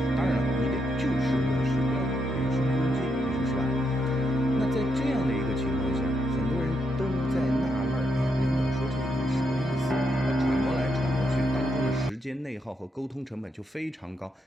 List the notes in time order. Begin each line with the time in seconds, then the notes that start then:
Already playing: C2 C3 G3 A#3 D#4 A#4
6.39 C2 D#4 D#5
7.44 D#3
8.14 F4
8.31 A#3
9.90 C2
10.24 G4